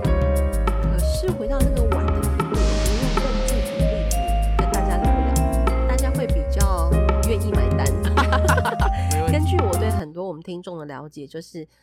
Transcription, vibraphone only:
X:1
M:4/4
L:1/8
Q:1/4=96
K:Ab
V:1 name="Vibraphone"
d3 e d2 z2 | z2 c d e f2 g- | g =e c d4 z | z2 e f g3 z |]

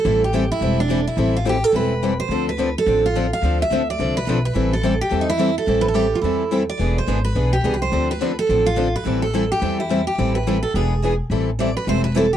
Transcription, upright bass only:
X:1
M:4/4
L:1/8
Q:"Swing" 1/4=213
K:Am
V:1 name="Upright bass" clef=bass
A,,,4 E,,,4 | A,,,4 E,,,4 | D,,4 A,,,4 | D,,2 D,,2 C,,2 B,,,2 |
A,,,4 E,,4 | A,,,4 E,,4 | E,,,2 ^G,,,2 B,,,2 C,,2 | D,,4 A,,,4 |
A,,,4 E,,4 | A,,,4 E,,,4 | A,,,4 E,,,4 |]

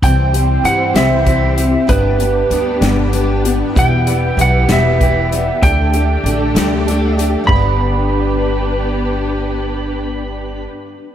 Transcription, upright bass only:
X:1
M:6/8
L:1/8
Q:3/8=64
K:G
V:1 name="Upright bass" clef=bass
C,,2 G,, C,,3 | G,,,2 D,, G,,,3 | E,,,2 B,,, E,,,3 | D,,2 A,,, D,,3 |
G,,,6- | G,,,6 |]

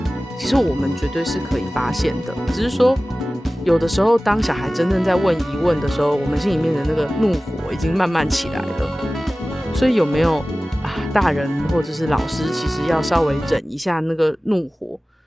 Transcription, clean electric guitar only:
X:1
M:4/4
L:1/16
Q:"Swing 16ths" 1/4=124
K:Bdor
V:1 name="Clean electric guitar"
[A,DFA]2 z [A,DFA] [A,DFB]2 z [A,DFB] z [A,DFB] [A,DFA]2 z2 [A,DFA] [A,DFB] | [A,DFA]2 z [A,DFA] [A,DFB]2 z [A,DFB] z [A,DFB] [A,DFA]2 z2 [A,DFA] [A,DFB] | [A,DFA]2 z [A,DFA] [A,DFB]2 z [A,DFB] z2 [A,DFA]2 z2 [A,DFA] [A,DFB] | [A,DFA]2 z [A,DFA] [A,DFB]2 z [A,DFB] z [A,DFB] [A,DFA]2 z2 [F,CEA] [F,CEB] |
[F,CEA]2 z [F,CEA] [F,CEB]2 z [F,CEB] z [F,CEB] [F,CEA]2 z2 [F,CEA] [F,CEB] | [F,CEA]2 z [F,CEA] [F,CEB]2 z [F,CEB] z [F,CEB] [F,CEA]2 z2 [F,CEA] [F,CEB] | [F,B,DA]2 z [F,B,DA] [F,B,DB]2 z [F,B,DB] z [F,B,DB] [F,B,DA]2 z2 [F,B,DA] [B,DB] |]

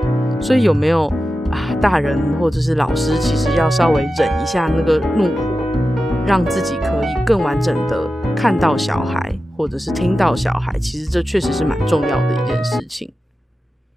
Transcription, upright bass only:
X:1
M:3/4
L:1/8
Q:"Swing" 1/4=168
K:G#m
V:1 name="Upright bass" clef=bass
B,,2 G,,2 F,,2 | E,,2 (3D,, B,,, G,,, C,,2 | D,,2 B,,,2 A,,,2 | G,,,2 B,,,2 E,,2 |
D,, z C,,2 D,,2 | G,,,2 B,,,2 A,,,2 | F,,,2 C,,2 A,,, z | B,,,2 D,,2 A,,2 |
G,,2 F,,2 E,,2 | C,,2 A,,,2 B,,,2 | =A,,, z C,,2 (3E,, C,, A,,, | G,, z B,,2 A,,2 |]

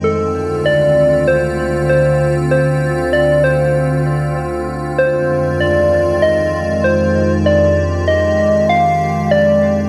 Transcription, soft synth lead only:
X:1
M:4/4
L:1/16
Q:"Swing 16ths" 1/4=97
K:Fdor
V:1 name="Soft synth lead"
=A4 d4 c4 c3 z | c4 d2 c6 z4 | c4 d4 e4 c3 z | d4 e4 f4 d3 z |]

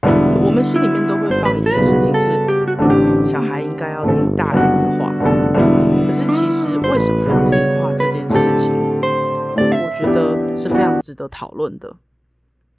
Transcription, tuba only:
X:1
M:4/4
L:1/16
Q:"Swing 16ths" 1/4=87
K:Em
V:1 name="Tuba" clef=bass
E,,,3 z4 G,,, A,,,2 B,,,2 z4 | A,,,3 z4 A,,, G,,,2 F,,,2 z2 =F,,,2 | E,,,3 z4 G,,, A,,,2 B,,,2 z4 | z16 |]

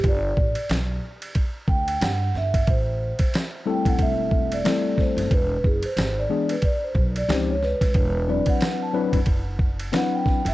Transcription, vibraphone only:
X:1
M:4/4
L:1/16
Q:"Swing 16ths" 1/4=91
K:Ador
V:1 name="Vibraphone"
d4 z6 g2 f2 e2 | c4 z2 g f e3 d3 c2 | B2 ^G c2 d2 B d c2 d ^B ^c =B2- | B2 d f2 a2 z4 z f g2 e |]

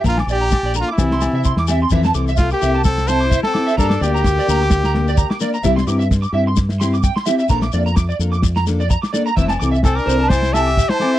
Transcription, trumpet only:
X:1
M:4/4
L:1/16
Q:"Swing 16ths" 1/4=129
K:F
V:1 name="Trumpet"
F2 G4 F E6- E z2 | z4 F G3 A2 c3 A3 | A2 G12 z2 | z16 |
z16 | z4 A B3 c2 e3 c3 |]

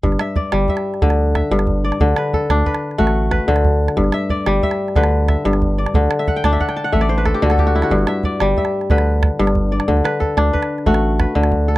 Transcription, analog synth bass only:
X:1
M:12/8
L:1/8
Q:3/8=122
K:G
V:1 name="Analog synth bass" clef=bass
G,,, z2 G,,, z2 D,,3 G,,,3 | D,, z2 D,, z2 A,,,3 D,,3 | G,,, z2 G,,, z2 D,,3 G,,,3 | D,, z2 D,, z2 A,,,3 D,,3 |
G,,, z2 G,,, z2 D,,3 G,,,3 | D,, z2 D,, z2 A,,,3 D,,3 |]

